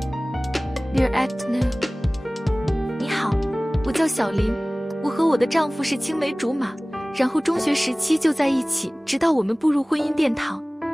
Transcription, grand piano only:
0.13 0.30 A#5 medium
0.34 0.52 F#5 medium
0.55 0.95 G5 medium
0.97 1.15 A#4 loud
1.19 1.37 D5 medium
1.40 1.58 D5 medium
1.61 2.21 C5 medium
2.25 2.43 A#4 medium
2.47 2.64 A4 medium
2.68 2.86 G4 loud
2.89 3.07 A#4 medium
3.11 3.28 G4 medium
3.32 3.50 G4 medium
3.53 4.13 A4 medium
4.17 4.35 A#4 medium
4.38 5.62 A#4 medium

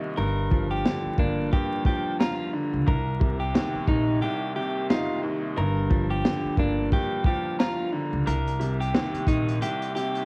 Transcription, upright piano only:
0.00 0.18 C2 medium
0.00 0.19 D#2 medium
0.00 0.18 C3 medium
0.00 0.18 D#3 medium
0.00 0.18 D#4 loud
0.17 1.51 G2 medium
0.51 1.86 F3 medium
0.85 2.52 D3 medium
1.19 2.87 A#3 medium
1.53 2.88 G2 medium
1.88 2.88 F3 medium
2.20 2.87 A#5 loud
2.53 2.87 D3 medium
2.86 4.20 C2 medium
3.20 4.54 C3 medium
3.54 5.22 D#2 medium
3.88 5.57 D#3 medium
4.22 5.57 C2 medium
4.56 5.57 C3 medium
4.90 5.57 D#4 loud
5.23 5.57 D#2 medium
5.57 6.91 G2 medium
5.90 7.25 F3 medium
6.25 7.91 D3 medium
6.58 8.27 A#3 medium
6.93 8.27 G2 medium
7.27 8.27 F3 medium
7.59 8.27 A#5 loud
7.92 8.26 D3 medium
8.26 9.60 C2 medium
8.60 9.94 C3 medium
8.94 10.25 D#2 medium
9.28 10.25 D#3 medium
9.62 10.25 C2 medium
9.95 10.25 C3 medium

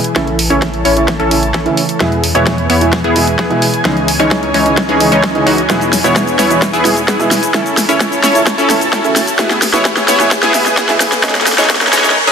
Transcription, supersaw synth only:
0.16 0.38 C#4 medium
0.16 0.38 E4 medium
0.16 0.38 A4 medium
0.50 0.82 C#4 medium
0.50 0.82 E4 medium
0.50 0.82 C#5 medium
0.85 1.07 C#4 medium
0.85 1.07 E4 medium
0.85 1.07 C#5 loud
1.20 1.42 C#4 medium
1.20 1.42 E4 medium
1.20 1.42 A4 loud
1.54 1.68 C#4 medium
1.54 1.68 E4 medium
1.54 1.68 A4 loud
2.00 2.23 B3 medium
2.00 2.23 E4 medium
2.00 2.23 G#4 medium
2.35 2.67 B3 medium
2.35 2.67 E4 medium
2.35 2.67 C#5 medium
2.70 2.92 B3 medium
2.70 2.92 E4 medium
2.70 2.92 C#5 loud
3.04 3.27 B3 medium
3.04 3.27 E4 medium
3.04 3.27 G#4 loud
3.39 3.53 B3 medium
3.39 3.53 E4 medium
3.39 3.53 G#4 loud
3.85 4.08 E3 medium
3.85 4.08 G#3 medium
3.85 4.08 C#4 medium
3.85 4.08 D#4 medium
3.85 4.08 G#4 medium
4.20 4.51 E3 medium
4.20 4.51 G#3 medium
4.20 4.51 C#4 medium
4.20 4.51 D#4 medium
4.20 4.51 C#5 medium
4.54 4.77 E3 medium
4.54 4.77 G#3 medium
4.54 4.77 C#4 medium
4.54 4.77 D#4 medium
4.54 4.77 C#5 loud
4.89 5.10 E3 loud
4.89 5.10 G#3 medium
4.89 5.10 C#4 medium
4.89 5.10 D#4 medium
4.89 5.10 G#4 loud
5.12 5.44 E3 medium
5.12 5.44 G#3 medium
5.12 5.44 C#4 medium
5.12 5.44 D#4 medium
5.12 5.44 C#5 medium
5.47 5.61 E3 loud
5.47 5.61 G#3 medium
5.47 5.61 C#4 medium
5.47 5.61 D#4 medium
5.47 5.61 F#4 loud
5.70 5.92 B3 medium
5.70 5.92 E4 medium
5.70 5.92 G#4 medium
6.04 6.36 B3 medium
6.04 6.36 E4 medium
6.04 6.36 C#5 medium
6.39 6.61 B3 medium
6.39 6.61 E4 medium
6.39 6.61 C#5 loud
6.73 6.96 B3 medium
6.73 6.96 E4 medium
6.73 6.96 G#4 loud
7.08 7.22 B3 medium
7.08 7.22 E4 medium
7.08 7.22 G#4 loud
7.54 7.77 C#4 medium
7.54 7.77 E4 medium
7.54 7.77 A4 medium
7.89 8.21 C#4 medium
7.89 8.21 E4 medium
7.89 8.21 C#5 medium
8.23 8.46 C#4 medium
8.23 8.46 E4 medium
8.23 8.46 C#5 loud
8.58 8.81 C#4 loud
8.58 8.81 E4 medium
8.58 8.81 A4 loud
8.93 9.07 C#4 medium
8.93 9.07 E4 medium
8.93 9.07 A4 loud
9.39 9.61 B3 medium
9.39 9.61 E4 medium
9.39 9.61 G#4 medium
9.74 10.05 B3 medium
9.74 10.05 E4 medium
9.74 10.05 C#5 loud
10.08 10.31 B3 medium
10.08 10.31 E4 medium
10.08 10.31 C#5 loud
10.43 10.65 B3 medium
10.43 10.65 E4 medium
10.43 10.65 G#4 loud
10.77 10.91 B3 medium
10.77 10.91 E4 medium
10.77 10.91 G#4 loud
11.23 11.46 E3 medium
11.23 11.46 G#3 medium
11.23 11.46 C#4 medium
11.23 11.46 D#4 medium
11.23 11.46 G#4 medium
11.58 11.90 E3 medium
11.58 11.90 G#3 medium
11.58 11.90 C#4 medium
11.58 11.90 D#4 medium
11.58 11.90 C#5 loud
11.93 12.15 E3 medium
11.93 12.15 G#3 medium
11.93 12.15 C#4 medium
11.93 12.15 D#4 medium
11.93 12.15 C#5 loud
12.27 12.31 E3 medium
12.27 12.31 G#3 medium
12.27 12.31 C#4 medium
12.27 12.31 D#4 medium
12.27 12.31 G#4 loud

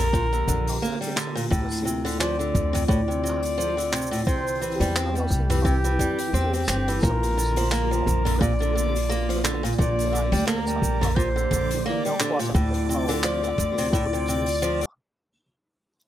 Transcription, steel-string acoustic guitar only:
0.13 0.24 A#2 loud
0.33 0.46 D3 medium
0.48 0.66 D3 medium
0.82 1.00 A#3 medium
1.01 1.15 G3 medium
1.16 1.34 D3 loud
1.35 1.44 A#2 loud
1.50 1.84 A2 loud
1.85 2.03 C3 medium
2.05 2.18 D3 loud
2.20 2.37 F3 loud
2.39 2.72 D3 medium
2.73 2.82 C3 medium
2.88 3.00 A2 loud
3.08 3.22 C3 medium
3.23 3.42 C3 medium
3.58 3.75 F3 loud
3.77 3.91 D3 medium
3.92 4.10 C3 loud
4.11 4.20 A2 medium
4.27 4.60 C3 loud
4.61 4.79 E3 medium
4.81 4.94 G3 medium
4.96 5.13 C4 loud
5.15 5.48 G3 medium
5.50 5.59 E3 medium
5.65 5.76 C3 loud
5.84 5.98 E3 medium
6.00 6.17 G3 medium
6.34 6.51 C4 loud
6.54 6.67 C4 medium
6.69 6.86 C4 medium
6.88 7.01 E3 medium
7.03 7.36 A#2 medium
7.37 7.55 D3 medium
7.57 7.70 F3 loud
7.72 7.89 A#3 medium
7.91 8.24 F3 medium
8.25 8.34 D3 medium
8.41 8.52 A#2 loud
8.60 8.74 D3 medium
8.75 8.94 D3 medium
9.10 9.27 A#3 loud
9.29 9.43 F3 medium
9.44 9.61 D3 loud
9.63 9.72 A#2 medium
9.78 10.12 A#2 medium
10.13 10.30 D3 medium
10.32 10.46 G3 medium
10.47 10.65 A#3 loud
10.67 11.00 G3 medium
11.01 11.10 D3 medium
11.16 11.27 A#2 loud
11.36 11.50 D3 medium
11.51 11.70 D3 medium
11.86 12.03 A#3 loud
12.06 12.19 G3 medium
12.20 12.38 D3 loud
12.39 12.48 A#2 medium
12.54 12.87 A2 loud
12.89 13.06 C3 medium
13.09 13.22 D3 loud
13.24 13.41 F3 loud
13.44 13.76 D3 medium
13.78 13.86 C3 medium
13.93 14.04 A2 loud
14.13 14.26 C3 medium
14.28 14.46 C3 medium
14.62 14.79 F3 loud
14.82 14.86 D3 medium

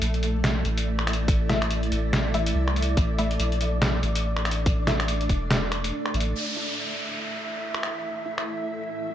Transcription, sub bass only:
0.01 0.64 A#1 loud
0.65 1.90 A1 loud
1.92 2.54 A1 medium
2.55 2.96 C2 loud
2.97 3.38 A1 loud
3.39 4.02 A#1 medium
4.03 5.28 A1 loud
5.29 5.92 E1 loud
6.14 6.34 A1 loud

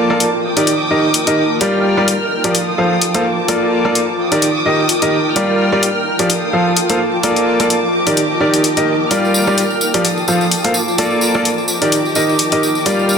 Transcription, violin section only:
0.00 0.43 A#3 medium
0.00 0.43 A5 medium
0.00 0.42 D6 medium
0.43 1.60 G5 medium
0.43 1.60 D6 medium
0.43 1.60 D#6 medium
1.61 2.54 A#4 medium
1.61 2.54 G5 medium
1.61 2.54 F6 medium
2.55 3.24 A4 medium
2.55 3.24 F5 medium
2.55 3.24 D#6 medium
3.25 4.18 A#3 medium
3.25 4.18 A5 medium
3.25 4.18 D6 medium
4.19 6.28 G5 medium
4.19 5.35 D6 medium
4.19 5.35 D#6 medium
5.36 6.29 A#4 medium
5.36 6.29 F6 medium
6.30 6.99 A4 medium
6.30 6.99 F5 medium
6.30 6.99 D#6 medium
7.00 7.93 A#3 medium
7.00 7.93 A5 medium
7.00 9.09 D6 medium
7.94 9.10 G4 medium
7.94 9.10 D#5 medium
9.11 10.04 A#4 medium
9.11 10.04 G5 medium
9.11 10.04 F6 medium
10.05 10.74 A4 medium
10.05 10.74 F5 medium
10.05 10.74 D#6 medium
10.75 11.68 A#3 medium
10.75 11.68 A5 medium
10.75 11.67 D6 medium
11.69 12.85 G4 medium
11.69 12.85 D#5 medium
11.69 12.85 D6 medium
12.86 13.18 A#4 medium
12.86 13.18 G5 medium
12.86 13.18 F6 medium

